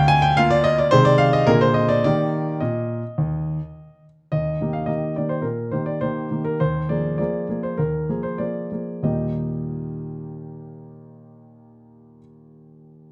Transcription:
0.00 0.87 D2 medium
0.00 0.22 G5 loud
0.08 0.22 G#5 loud
0.22 0.36 G5 loud
0.37 0.88 A#3 medium
0.37 0.88 F4 medium
0.37 0.50 F5 loud
0.51 0.64 D5 loud
0.64 0.77 D#5 loud
0.78 0.91 D5 loud
0.91 1.46 C3 medium
0.91 1.43 D#3 medium
0.91 1.43 G#3 medium
0.91 1.44 G#4 medium
0.91 1.05 C5 loud
1.05 1.19 D5 loud
1.18 1.32 F5 loud
1.33 1.47 D#5 loud
1.47 2.02 A#2 medium
1.47 2.00 D3 medium
1.47 2.00 A#3 medium
1.47 2.00 G#4 medium
1.47 1.61 A#4 loud
1.61 1.75 C5 loud
1.74 1.89 D#5 medium
1.89 2.03 D5 medium
2.04 2.45 D#3 medium
2.04 2.50 A#3 medium
2.04 2.50 G4 medium
2.04 2.61 D5 loud
2.60 3.01 A#2 medium
2.60 4.03 D#5 medium
3.18 3.58 D#2 medium
4.32 4.59 D#2 soft
4.32 4.74 D#5 medium
4.61 4.86 D#3 soft
4.61 4.86 A#3 soft
4.61 4.86 G4 soft
4.73 4.88 F5 medium
4.86 5.13 D#3 soft
4.86 5.14 A#3 soft
4.86 5.14 G4 soft
4.86 5.16 D#5 medium
5.16 5.43 D#3 soft
5.16 5.43 A#3 soft
5.16 5.43 G4 soft
5.16 5.31 D5 medium
5.29 5.44 C5 medium
5.42 5.72 A#2 soft
5.42 5.72 A#4 medium
5.71 5.99 D#3 soft
5.71 5.99 A#3 soft
5.71 5.99 G4 soft
5.71 5.87 C5 soft
5.86 6.01 D5 medium
6.01 6.28 D#3 soft
6.01 6.28 A#3 soft
6.01 6.29 G4 soft
6.01 6.45 C5 medium
6.31 6.57 D#3 soft
6.31 6.57 A#3 soft
6.31 6.57 G4 soft
6.45 6.59 A#4 medium
6.60 6.89 D#2 medium
6.60 6.89 C5 medium
6.89 7.16 F3 soft
6.89 7.16 A#3 soft
6.89 7.16 G#4 soft
6.89 7.16 D5 medium
7.18 7.46 F3 soft
7.18 7.46 A#3 soft
7.18 7.46 G#4 soft
7.18 7.63 D5 medium
7.49 7.76 F3 soft
7.49 7.76 A#3 soft
7.49 7.76 G#4 soft
7.63 7.78 C5 medium
7.78 8.09 D#2 soft
7.78 8.24 A#4 medium
8.09 8.38 F3 soft
8.09 8.38 A#3 soft
8.09 8.38 G#4 soft
8.23 8.40 C5 medium
8.38 8.69 F3 soft
8.38 8.69 A#3 soft
8.38 8.69 G#4 soft
8.38 9.04 D5 medium
8.72 9.01 F3 soft
8.72 9.02 A#3 soft
8.72 9.02 G#4 soft
9.03 12.18 D#2 soft
9.03 12.18 A#2 soft
9.03 12.18 G3 soft
9.03 12.18 A#3 soft
9.03 12.19 D#4 soft
9.03 12.19 G4 soft
9.03 12.18 D#5 soft

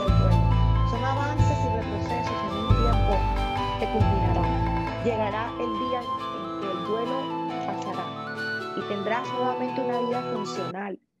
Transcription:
0.07 0.82 A1 loud
0.07 0.50 A2 medium
0.07 0.51 E3 medium
0.07 0.52 C4 medium
0.07 0.52 E4 medium
0.07 0.30 E6 loud
0.07 bodhran medium
0.31 0.52 A5 medium
0.51 0.94 A2 medium
0.51 0.94 E3 medium
0.51 0.95 C4 medium
0.51 0.96 E4 medium
0.51 0.77 B5 medium
0.51 bodhran medium
0.64 bodhran soft
0.75 0.96 C6 medium
0.75 bodhran medium
0.94 1.18 A2 medium
0.94 1.19 E3 medium
0.94 1.19 C4 medium
0.94 1.17 E4 medium
0.94 1.19 B5 medium
0.94 bodhran medium
1.17 1.37 E3 soft
1.17 1.38 C4 soft
1.17 1.38 E4 soft
1.17 1.36 A5 medium
1.37 2.12 E2 loud
1.37 1.80 A2 medium
1.37 1.80 E3 medium
1.37 1.81 C4 medium
1.37 1.82 E4 medium
1.37 1.74 A5 medium
1.37 bodhran medium
1.81 2.05 A2 medium
1.81 2.05 E3 medium
1.81 2.05 C4 medium
1.81 2.04 E4 medium
1.81 bodhran medium
1.95 bodhran soft
2.05 2.25 E3 soft
2.05 2.25 C4 soft
2.05 2.26 E4 soft
2.05 2.29 A5 medium
2.05 bodhran medium
2.25 2.49 A2 medium
2.25 2.49 E3 medium
2.25 2.48 C4 medium
2.25 2.47 E4 medium
2.25 2.49 C6 medium
2.25 bodhran medium
2.48 2.70 E3 soft
2.48 2.69 C4 medium
2.48 2.69 E4 medium
2.48 2.72 D6 loud
2.69 3.43 G1 loud
2.69 3.10 G2 medium
2.69 3.11 D3 medium
2.69 3.11 B3 medium
2.69 3.12 D4 medium
2.69 2.94 E6 loud
2.69 bodhran medium
2.93 3.13 G5 loud
3.11 3.55 G2 medium
3.11 3.56 D3 medium
3.11 3.56 B3 medium
3.11 3.56 D4 medium
3.11 3.36 A5 loud
3.11 bodhran medium
3.25 bodhran soft
3.36 3.59 G5 medium
3.36 bodhran medium
3.56 3.99 G2 medium
3.56 4.00 D3 medium
3.56 4.01 B3 medium
3.56 4.01 D4 medium
3.56 3.79 B5 loud
3.56 bodhran medium
3.79 4.02 G5 medium
4.00 4.74 A1 loud
4.00 4.42 A2 medium
4.00 4.43 E3 medium
4.00 4.45 C4 medium
4.00 4.45 E4 medium
4.00 4.28 A5 medium
4.00 bodhran medium
4.26 4.56 A5 medium
4.26 4.31 B5 medium
4.43 4.66 A2 medium
4.43 4.67 E3 medium
4.43 4.66 C4 medium
4.43 4.65 E4 medium
4.43 bodhran medium
4.55 4.60 G5 medium
4.55 bodhran soft
4.59 4.87 A5 loud
4.66 4.86 E3 soft
4.66 4.87 C4 soft
4.66 4.86 E4 soft
4.66 bodhran medium
4.77 bodhran medium
4.87 5.29 A2 medium
4.87 5.31 E3 medium
4.87 5.31 C4 medium
4.87 5.32 E4 medium
4.87 bodhran medium
5.09 5.15 G5 soft
5.14 5.25 A5 medium
5.23 5.33 B5 medium
5.31 5.73 A2 medium
5.31 5.73 E3 medium
5.31 5.74 C4 medium
5.31 5.75 E4 medium
5.31 5.46 C6 medium
5.46 5.58 D6 soft
5.56 5.99 C6 medium
5.74 6.17 A2 medium
5.74 6.17 E3 medium
5.74 6.18 C4 medium
5.74 6.19 E4 medium
6.01 6.18 C6 medium
6.18 6.60 A2 medium
6.18 6.61 E3 medium
6.18 6.61 C4 medium
6.18 6.61 E4 medium
6.18 6.46 D6 medium
6.44 6.65 E6 medium
6.62 7.03 A2 medium
6.62 7.04 E3 medium
6.62 7.05 C4 medium
6.62 7.05 E4 medium
6.62 6.87 D6 medium
6.86 7.05 C6 medium
7.04 7.47 A2 medium
7.04 7.49 E3 medium
7.04 7.49 C4 medium
7.04 7.50 E4 medium
7.04 7.32 B5 medium
7.30 7.52 A5 medium
7.49 7.72 A2 medium
7.49 7.73 E3 medium
7.49 7.72 C4 medium
7.49 7.71 E4 medium
7.49 7.75 F#5 medium
7.72 7.93 E3 soft
7.72 7.93 C4 soft
7.72 7.92 E4 soft
7.72 7.83 A5 medium
7.85 7.93 C6 medium
7.92 8.34 A2 medium
7.92 8.35 D3 medium
7.92 8.35 A3 medium
7.92 8.37 F#4 medium
7.92 8.18 D6 medium
8.17 8.29 E6 medium
8.27 8.36 F#6 medium
8.35 8.59 A2 medium
8.35 8.60 D3 medium
8.35 8.59 A3 medium
8.35 8.58 F#4 medium
8.35 8.58 F#6 medium
8.60 8.79 D3 soft
8.60 8.80 A3 soft
8.60 8.80 F#4 soft
8.60 8.83 E6 medium
8.79 9.03 A2 medium
8.79 9.04 D3 medium
8.79 9.03 A3 medium
8.79 9.02 F#4 medium
8.79 9.16 D6 medium
9.03 9.24 D3 soft
9.03 9.24 A3 soft
9.03 9.24 F#4 soft
9.15 9.26 C6 medium
9.24 9.66 B2 medium
9.24 9.68 E3 medium
9.24 9.67 B3 medium
9.24 9.68 F#4 medium
9.24 9.51 B5 medium
9.50 9.92 A5 medium
9.67 10.10 B2 soft
9.67 10.11 E3 medium
9.67 10.11 B3 medium
9.67 10.12 F#4 medium
9.92 10.11 B5 medium
10.11 10.34 B2 medium
10.11 10.35 E3 medium
10.11 10.35 B3 medium
10.11 10.33 F#4 medium
10.11 10.37 E6 medium
10.34 10.54 E3 soft
10.34 10.55 B3 soft
10.34 10.55 F#4 soft
10.34 10.45 B5 medium
10.46 10.54 D6 medium
10.55 10.71 C3 medium
10.55 10.71 E3 medium
10.55 10.71 A3 medium
10.55 10.71 E4 medium
10.55 10.71 E6 medium

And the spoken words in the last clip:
el duelo. Son avances y retrocesos en un tiempo que culminará. Llegará el día en que el duelo pasará y tendrás nuevamente una vida funcional.